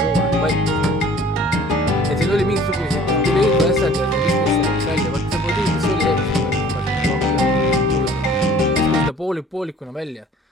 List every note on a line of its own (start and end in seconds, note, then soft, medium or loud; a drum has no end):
0.00 0.32 C#4 medium
0.06 0.31 A#1 medium
0.15 0.32 D#3 soft
0.15 0.32 G3 soft
0.15 0.32 C#4 medium
0.15 0.31 G4 soft
0.15 high conga medium
0.15 maracas medium
0.32 0.49 A#1 medium
0.32 0.50 G3 medium
0.32 0.49 C#4 medium
0.32 0.49 G4 medium
0.32 0.66 G#4 medium
0.32 high conga medium
0.32 maracas soft
0.49 0.74 G#1 medium
0.49 1.17 D#3 medium
0.49 1.17 G#3 medium
0.49 1.18 D#4 medium
0.49 1.18 G#4 medium
0.49 high conga soft
0.49 claves medium
0.49 maracas medium
0.66 1.00 A#4 medium
0.66 high conga soft
0.66 maracas medium
0.75 1.00 F1 medium
0.83 high conga medium
0.83 maracas medium
1.01 1.18 G#1 medium
1.01 1.35 G#4 medium
1.01 high conga soft
1.01 claves medium
1.01 maracas soft
1.18 1.43 G#1 medium
1.18 muted nylon-string guitar stroke medium
1.18 high conga soft
1.18 maracas medium
1.36 1.69 A#3 medium
1.36 high conga soft
1.44 1.69 D#2 medium
1.52 1.69 D#3 soft
1.52 1.70 G#3 soft
1.52 1.69 D#4 medium
1.52 1.68 G#4 soft
1.52 high conga medium
1.52 claves medium
1.52 maracas medium
1.70 1.86 D#2 medium
1.70 1.87 G#3 medium
1.70 1.87 D4 medium
1.70 1.87 D#4 medium
1.70 1.86 G#4 medium
1.70 high conga soft
1.70 maracas soft
1.86 2.12 G1 medium
1.86 2.55 B2 medium
1.86 2.56 D3 medium
1.86 2.57 G3 medium
1.86 2.21 B3 medium
1.86 2.56 B3 medium
1.86 2.57 G4 medium
1.86 high conga soft
1.86 maracas medium
2.05 high conga soft
2.05 maracas soft
2.13 2.38 F1 medium
2.21 2.55 G4 medium
2.21 high conga medium
2.21 claves medium
2.21 maracas medium
2.39 2.55 G1 medium
2.39 high conga soft
2.39 maracas soft
2.56 2.72 G1 medium
2.56 2.73 D4 medium
2.56 muted nylon-string guitar stroke medium
2.56 high conga soft
2.56 maracas medium
2.73 2.89 F1 medium
2.73 3.07 B3 medium
2.73 high conga soft
2.73 claves medium
2.73 maracas medium
2.90 3.06 G1 medium
2.90 3.07 D3 soft
2.90 3.07 G3 soft
2.90 3.07 B3 soft
2.90 3.06 G4 soft
2.90 high conga medium
2.90 maracas medium
3.07 3.23 B1 medium
3.07 3.24 D3 soft
3.07 3.24 G3 medium
3.07 3.24 B3 medium
3.07 3.24 G4 medium
3.07 3.42 G4 medium
3.07 maracas soft
3.24 3.50 C2 medium
3.24 3.93 C3 medium
3.24 3.93 D#3 medium
3.24 3.93 G3 medium
3.24 3.94 D4 medium
3.24 3.94 G4 medium
3.24 high conga soft
3.24 long guiro medium
3.24 claves medium
3.24 maracas medium
3.42 3.76 C5 medium
3.42 high conga soft
3.42 maracas medium
3.51 3.75 A#1 medium
3.60 high conga medium
3.60 short guiro medium
3.60 maracas medium
3.76 3.93 C2 medium
3.76 4.10 G4 medium
3.76 high conga soft
3.76 short guiro medium
3.76 claves medium
3.76 maracas soft
3.94 4.19 C2 medium
3.94 muted nylon-string guitar stroke medium
3.94 high conga soft
3.94 long guiro medium
3.94 maracas medium
4.11 4.45 C4 medium
4.11 high conga soft
4.20 4.44 G2 medium
4.28 4.45 D#3 soft
4.28 4.45 G3 soft
4.28 4.45 D4 soft
4.28 4.44 G4 medium
4.28 high conga medium
4.28 short guiro medium
4.28 claves medium
4.28 maracas medium
4.46 4.62 A#1 medium
4.46 4.61 D#3 medium
4.46 4.63 G3 medium
4.46 4.62 D4 medium
4.46 4.63 D#4 medium
4.46 4.62 G4 medium
4.46 high conga soft
4.46 short guiro medium
4.46 maracas soft
4.62 4.88 G#1 medium
4.62 5.31 D#3 medium
4.62 5.32 G#3 medium
4.62 4.96 A#3 medium
4.62 5.31 D#4 medium
4.62 5.32 G#4 medium
4.62 high conga soft
4.62 long guiro medium
4.62 maracas medium
4.80 high conga soft
4.80 maracas medium
4.89 5.13 F1 medium
4.97 5.31 G#4 medium
4.97 high conga medium
4.97 short guiro medium
4.97 claves medium
4.97 maracas medium
5.14 5.31 G#1 medium
5.14 high conga soft
5.14 short guiro medium
5.14 maracas soft
5.31 5.56 G#1 medium
5.31 5.49 D#4 medium
5.31 muted nylon-string guitar stroke medium
5.31 high conga soft
5.31 long guiro medium
5.31 maracas medium
5.49 5.82 A#3 medium
5.49 high conga soft
5.49 claves medium
5.58 5.82 D#2 medium
5.66 5.82 D#3 soft
5.66 5.83 G#3 soft
5.66 5.83 D#4 soft
5.66 5.82 G#4 soft
5.66 high conga medium
5.66 short guiro medium
5.66 maracas medium
5.83 6.00 G#1 medium
5.83 6.01 G#3 medium
5.83 6.00 D#4 medium
5.83 6.17 G4 medium
5.83 6.00 G#4 medium
5.83 high conga medium
5.83 short guiro medium
5.83 maracas soft
6.00 6.25 G1 medium
6.00 6.68 B2 medium
6.00 6.69 D3 medium
6.00 6.70 G3 medium
6.00 6.69 B3 medium
6.00 6.70 G4 medium
6.00 high conga soft
6.00 long guiro medium
6.00 claves medium
6.00 maracas medium
6.18 6.51 B4 medium
6.18 high conga soft
6.26 6.51 F1 medium
6.35 high conga medium
6.35 short guiro medium
6.35 maracas medium
6.52 6.69 G1 medium
6.52 6.86 G4 medium
6.52 high conga soft
6.52 short guiro medium
6.52 claves medium
6.52 maracas soft
6.69 6.94 G1 medium
6.69 muted nylon-string guitar stroke medium
6.69 high conga soft
6.69 long guiro medium
6.69 maracas medium
6.87 7.20 B3 medium
6.87 high conga soft
6.96 7.20 D2 medium
7.04 7.20 D3 soft
7.04 7.21 G3 soft
7.04 7.21 B3 soft
7.04 7.20 G4 soft
7.04 high conga medium
7.04 short guiro medium
7.04 claves medium
7.04 maracas medium
7.21 7.37 D2 medium
7.21 7.39 D3 medium
7.21 7.38 G3 medium
7.21 7.38 B3 medium
7.21 7.38 D#4 medium
7.21 7.38 G4 medium
7.21 high conga soft
7.21 short guiro medium
7.21 maracas soft
7.38 7.63 C2 medium
7.38 8.06 C3 medium
7.38 8.06 D#3 medium
7.38 8.07 G3 medium
7.38 7.72 C4 medium
7.38 8.07 C4 medium
7.38 8.07 G4 medium
7.38 high conga soft
7.38 long guiro medium
7.38 maracas medium
7.56 high conga soft
7.64 7.89 A#1 medium
7.73 8.06 G4 medium
7.73 high conga medium
7.73 short guiro medium
7.73 claves medium
7.73 maracas medium
7.90 8.06 C2 medium
7.90 high conga soft
7.90 short guiro medium
7.90 maracas soft
8.07 8.32 C2 medium
8.07 8.24 D#4 medium
8.07 muted nylon-string guitar stroke medium
8.07 high conga soft
8.07 long guiro medium
8.07 maracas medium
8.24 8.58 C4 medium
8.24 high conga soft
8.24 claves medium
8.33 8.57 G2 medium
8.41 8.58 D#3 soft
8.41 8.59 G3 soft
8.41 8.59 C4 soft
8.41 8.58 G4 soft
8.41 high conga medium
8.41 short guiro medium
8.41 maracas medium
8.59 8.75 D2 medium
8.59 8.75 D#3 soft
8.59 8.75 G3 medium
8.59 8.76 C4 medium
8.59 8.76 G4 medium
8.59 high conga medium
8.59 short guiro medium
8.59 maracas soft
8.76 9.01 D#2 medium
8.76 9.11 D#3 medium
8.76 9.11 G3 medium
8.76 9.11 A#3 medium
8.76 8.93 D#4 medium
8.76 9.11 D#4 medium
8.76 9.11 G4 medium
8.76 high conga soft
8.76 long guiro medium
8.76 claves medium
8.76 maracas medium
8.94 9.11 A#3 medium
8.94 high conga soft
8.94 maracas soft
9.02 9.11 C2 medium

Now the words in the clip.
hooaeg valmis. et siin oli mingisugune Aa. delay'd või asjad ja nad viskasid selle vist välja, vot see, vot õige, see oli see, mis, mis ma siin nagu hakkasin nagu guugeldama. viskasid ta pooli, poolikuna välja,